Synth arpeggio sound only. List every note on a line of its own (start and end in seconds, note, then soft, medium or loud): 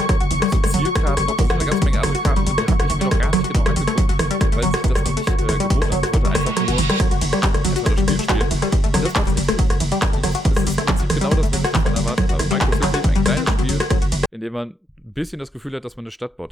0.09 0.16 F#3 loud
0.20 0.25 F#4 medium
0.31 0.34 E3 medium
0.42 0.49 G3 loud
0.52 0.57 G3 medium
0.64 0.68 A3 medium
0.74 0.81 F#3 loud
0.85 0.90 F#4 medium
0.96 0.98 E3 medium
1.07 1.13 G3 loud
1.17 1.22 G3 medium
1.28 1.33 A3 medium
1.39 1.46 F#3 loud
1.50 1.54 F#4 medium
1.60 1.63 E3 medium
1.72 1.78 G3 loud
1.82 1.87 G3 medium
1.93 1.97 A3 medium
2.03 2.11 F#3 loud
2.15 2.19 F#4 medium
2.25 2.28 E3 medium
2.36 2.43 G3 loud
2.46 2.51 G3 medium
2.58 2.62 A3 medium
2.68 2.75 F#3 loud
2.79 2.84 F#4 medium
2.90 2.93 E3 medium
3.01 3.08 G3 medium
3.11 3.16 G3 medium
3.23 3.27 A3 medium
3.33 3.40 F#3 loud
3.44 3.49 F#4 medium
3.54 3.57 E3 medium
3.66 3.72 G3 loud
3.76 3.81 G3 medium
3.87 3.92 A3 medium
3.98 4.05 F#3 loud
4.09 4.13 F#4 medium
4.19 4.22 E3 medium
4.31 4.37 G3 loud
4.41 4.46 G3 medium
4.52 4.56 A3 medium
4.62 4.70 F#3 loud
4.74 4.78 F#4 medium
4.84 4.87 E3 medium
4.95 5.02 G3 loud
5.06 5.10 G3 medium
5.17 5.21 A3 medium
5.27 5.34 F#3 loud
5.38 5.43 F#4 medium
5.49 5.52 E3 medium
5.60 5.66 G3 loud
5.70 5.75 G3 medium
5.82 5.86 A3 medium
5.92 5.99 F#3 loud
6.03 6.08 F#4 medium
6.13 6.16 E3 medium
6.25 6.31 G3 loud
6.35 6.40 G3 medium
6.46 6.51 A3 medium
6.57 6.64 F#3 loud
6.68 6.72 F#4 medium
6.78 6.81 E3 medium
6.90 6.96 G3 loud
7.00 7.07 F#3 loud
7.11 7.15 F#4 medium
7.21 7.24 E3 medium
7.33 7.39 G3 loud
7.43 7.48 G3 medium
7.54 7.59 A3 medium
7.64 7.72 F#3 loud
7.76 7.80 F#4 medium
7.86 7.89 E3 medium
7.97 8.04 G3 loud
8.08 8.12 G3 medium
8.19 8.23 A3 medium
8.29 8.36 F#3 loud
8.41 8.45 F#4 medium
8.51 8.54 E3 medium
8.62 8.69 G3 loud
8.72 8.77 G3 medium
8.84 8.88 A3 medium
8.94 9.01 F#3 loud
9.05 9.10 F#4 medium
9.16 9.18 E3 medium
9.27 9.33 G3 loud
9.37 9.42 G3 medium
9.49 9.53 A3 medium
9.59 9.66 F#3 loud
9.70 9.74 F#4 medium
9.80 9.83 E3 medium
9.92 9.98 G3 loud
10.13 10.18 A3 medium
10.24 10.31 F#3 loud
10.35 10.39 F#4 medium
10.45 10.48 E3 medium
10.56 10.63 G3 loud
10.67 10.71 G3 medium
10.78 10.82 A3 medium
10.88 10.95 F#3 loud
11.00 11.04 F#4 medium
11.10 11.13 E3 medium
11.21 11.28 G3 loud
11.31 11.36 G3 medium
11.43 11.47 A3 medium
11.53 11.60 F#3 loud
11.64 11.69 F#4 medium
11.75 11.77 E3 medium
11.86 11.92 G3 loud
11.96 12.01 G3 medium
12.08 12.12 A3 medium
12.18 12.25 F#3 loud
12.29 12.33 F#4 medium
12.39 12.42 E3 medium
12.51 12.57 G3 loud
12.61 12.66 G3 medium
12.72 12.77 A3 medium
12.83 12.90 F#3 loud
12.94 12.98 F#4 medium
13.04 13.07 E3 medium
13.15 13.22 G3 loud
13.26 13.30 G3 medium
13.37 13.41 C4 medium
13.47 13.52 A3 medium
13.59 13.63 F#3 loud
13.69 13.76 F#3 medium
13.80 13.85 F#4 medium
13.90 13.98 F#3 loud
14.02 14.06 F#4 medium
14.12 14.15 E3 medium